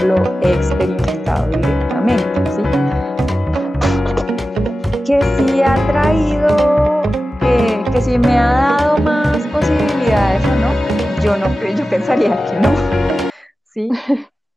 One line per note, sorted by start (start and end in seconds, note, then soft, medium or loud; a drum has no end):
0.00 0.44 F#3 medium
0.00 0.44 C#4 medium
0.00 0.45 D#4 medium
0.00 1.64 B4 medium
0.17 0.24 F#2 loud
0.17 cajon slap soft
0.26 0.40 B3 medium
0.26 cajon slap soft
0.44 0.52 C#2 loud
0.44 1.33 F#3 medium
0.44 1.34 C#4 medium
0.44 1.34 D#4 medium
0.44 1.34 A#4 medium
0.44 cajon bass medium
0.53 0.76 C#2 loud
0.53 muted clean electric guitar stroke soft
0.53 cajon slap medium
0.71 0.79 C#4 medium
0.71 cajon slap soft
0.80 0.95 C#4 medium
0.80 cajon bass medium
0.99 1.07 B1 medium
0.99 cajon bass medium
1.08 1.23 D#4 medium
1.08 cajon slap loud
1.26 1.34 B1 medium
1.26 muted clean electric guitar stroke soft
1.26 cajon bass medium
1.36 1.51 A#1 medium
1.36 cajon bass medium
1.54 1.62 B1 medium
1.54 1.61 D#4 medium
1.54 cajon slap soft
1.63 1.87 C#2 loud
1.63 2.00 F#3 medium
1.63 1.78 C#4 medium
1.63 2.01 C#4 medium
1.63 2.01 D#4 medium
1.63 2.01 B4 medium
1.63 cajon bass loud
1.81 muted clean electric guitar stroke soft
1.81 cajon slap soft
1.91 2.06 B3 medium
1.91 cajon slap soft
2.09 2.13 F#2 soft
2.09 2.13 F3 medium
2.09 2.53 C#4 medium
2.09 2.53 D#4 medium
2.09 2.53 B4 medium
2.09 cajon bass medium
2.15 2.56 F#3 medium
2.15 muted clean electric guitar stroke soft
2.15 cajon slap loud
2.36 2.45 F#2 medium
2.36 2.44 C#4 medium
2.36 cajon slap soft
2.46 2.61 D#4 medium
2.46 2.72 D#5 medium
2.46 cajon bass medium
2.64 2.72 C#2 medium
2.64 3.54 F#3 medium
2.64 3.54 C#4 medium
2.64 3.54 D#4 medium
2.64 3.54 B4 medium
2.64 cajon slap soft
2.73 2.89 C#3 loud
2.73 2.88 C#4 medium
2.73 3.25 F#5 medium
2.73 cajon slap medium
2.92 3.00 C#2 medium
2.92 muted clean electric guitar stroke soft
2.92 cajon slap soft
3.01 cajon slap soft
3.19 3.27 C#2 medium
3.19 3.27 B3 medium
3.19 cajon bass medium
3.28 3.44 F#2 loud
3.28 3.80 B5 medium
3.28 cajon slap loud
3.46 3.55 D#2 medium
3.46 cajon slap soft
3.56 3.71 C#4 medium
3.74 3.82 C#2 medium
3.74 cajon slap soft
3.83 4.22 F#1 loud
3.83 4.80 F#3 medium
3.83 3.98 C#4 medium
3.83 4.80 C#4 medium
3.83 4.80 F4 medium
3.83 4.80 A#4 medium
3.83 cajon bass loud
4.11 muted clean electric guitar stroke soft
4.11 cajon slap soft
4.29 4.37 A#3 medium
4.29 cajon slap soft
4.38 4.46 A#1 soft
4.38 muted clean electric guitar stroke soft
4.38 cajon slap loud
4.57 4.65 A#1 medium
4.57 4.64 G#3 medium
4.57 cajon slap soft
4.66 4.81 A#3 medium
4.84 4.92 G#1 loud
4.84 cajon bass loud
4.93 5.08 A#3 medium
4.93 cajon slap medium
5.12 5.16 A#1 soft
5.12 cajon slap soft
5.21 5.37 A#1 medium
5.21 5.74 F#3 medium
5.21 5.76 C#4 medium
5.21 5.76 F4 medium
5.21 5.77 A#4 loud
5.21 muted clean electric guitar stroke soft
5.21 cajon bass loud
5.39 5.47 G#3 medium
5.39 cajon bass medium
5.48 muted clean electric guitar stroke soft
5.48 cajon slap loud
5.67 5.75 F#1 medium
5.67 5.74 A#3 medium
5.67 cajon bass medium
5.76 5.91 G#1 loud
5.76 6.72 F#3 medium
5.76 6.73 C4 medium
5.76 5.91 C4 medium
5.76 6.73 E4 medium
5.76 6.73 G#4 loud
5.76 cajon bass medium
5.94 6.02 F#1 medium
5.94 cajon slap soft
6.04 6.42 G#1 loud
6.04 6.19 G#3 medium
6.04 cajon bass loud
6.22 cajon slap soft
6.31 muted clean electric guitar stroke soft
6.31 cajon slap soft
6.49 6.57 G#3 medium
6.49 cajon bass loud
6.58 6.66 C2 soft
6.58 6.74 C4 medium
6.58 cajon slap loud
6.77 6.85 C2 medium
6.77 cajon slap soft
6.87 muted clean electric guitar stroke soft
7.04 7.13 G#1 medium
7.04 7.12 G#3 medium
7.04 cajon slap soft
7.13 7.29 C4 medium
7.13 cajon slap medium
7.32 7.36 C2 medium
7.32 cajon slap soft
7.41 7.57 C2 loud
7.41 8.15 F#3 medium
7.41 8.15 C4 medium
7.41 8.15 E4 medium
7.41 8.16 G#4 medium
7.41 muted clean electric guitar stroke soft
7.41 cajon slap soft
7.59 7.67 G#3 medium
7.59 cajon bass loud
7.68 muted clean electric guitar stroke soft
7.68 cajon slap loud
7.86 7.95 G#1 medium
7.86 7.95 C4 medium
7.86 cajon slap soft
7.96 8.12 A1 loud
7.96 8.11 C4 medium
7.96 cajon bass medium
8.14 8.23 B1 medium
8.14 cajon slap soft
8.24 8.62 C#2 loud
8.24 12.60 C#3 medium
8.24 12.60 F#3 medium
8.24 9.20 F#3 medium
8.24 12.60 G#3 medium
8.24 10.42 B3 medium
8.24 8.39 C#4 loud
8.24 9.20 C#4 medium
8.24 12.60 D#4 loud
8.24 9.21 D#4 medium
8.24 9.21 B4 medium
8.24 cajon bass loud
8.42 cajon slap soft
8.51 muted clean electric guitar stroke soft
8.51 cajon slap soft
8.69 8.77 A#3 medium
8.69 cajon slap soft
8.79 8.87 D#2 medium
8.79 muted clean electric guitar stroke soft
8.79 cajon slap loud
8.97 9.05 D#2 medium
8.97 9.05 G#3 medium
8.97 cajon slap soft
9.07 9.21 A#3 medium
9.24 9.32 C#2 medium
9.24 cajon bass medium
9.34 9.49 A#3 medium
9.34 cajon slap medium
9.52 9.56 D#2 soft
9.52 cajon slap soft
9.61 9.77 D#2 loud
9.61 10.35 F#3 medium
9.61 10.35 C#4 medium
9.61 10.35 D#4 medium
9.61 10.36 B4 loud
9.61 muted clean electric guitar stroke soft
9.61 cajon bass loud
9.79 9.87 G#3 medium
9.79 cajon bass medium
9.89 muted clean electric guitar stroke soft
9.89 cajon slap loud
10.07 10.15 C#2 medium
10.07 10.15 A#3 medium
10.07 cajon bass medium
10.16 10.32 A#1 medium
10.16 10.31 B3 medium
10.16 cajon bass loud
10.35 10.43 B1 medium
10.35 cajon slap soft
10.44 10.82 C#2 loud
10.44 12.62 A#2 medium
10.44 11.40 F#3 medium
10.44 10.59 C#4 medium
10.44 11.40 C#4 medium
10.44 11.41 D#4 medium
10.44 11.41 B4 medium
10.44 cajon bass loud
10.62 cajon slap soft
10.72 muted clean electric guitar stroke soft
10.72 cajon slap soft
10.90 10.97 G#3 medium
10.90 cajon bass loud
10.99 11.07 D#2 soft
10.99 11.14 A#3 medium
10.99 cajon slap loud
11.17 11.25 D#2 loud
11.17 cajon slap soft
11.27 muted clean electric guitar stroke soft
11.27 cajon bass loud
11.45 11.53 C#2 medium
11.45 11.52 B3 medium
11.45 cajon slap soft
12.00 12.09 F4 medium
12.00 12.09 C#5 medium
12.10 12.27 F#4 medium
12.10 12.27 D#5 medium
12.28 12.37 G#4 medium
12.28 12.37 F5 medium
12.37 12.55 A#4 medium
12.37 12.54 F#5 medium
12.55 12.82 B4 medium
12.55 12.81 G#5 medium
12.64 12.87 F#1 loud
12.64 13.30 C#3 medium
12.64 13.30 F#3 medium
12.64 12.89 F#3 medium
12.64 13.30 A#3 medium
12.64 12.79 C#4 medium
12.64 12.89 C#4 medium
12.64 13.30 F4 medium
12.64 12.89 F4 medium
12.64 13.30 A#4 loud
12.64 12.89 A#4 medium
12.64 cajon bass loud
12.91 13.07 F#1 loud
12.91 13.30 F#3 medium
12.91 13.30 C#4 medium
12.91 13.30 F4 medium
12.91 13.30 A#4 loud
12.91 muted clean electric guitar stroke soft
12.91 cajon slap soft
13.10 13.18 D#4 medium
13.10 cajon slap soft
13.19 13.30 C#4 medium
13.19 cajon slap loud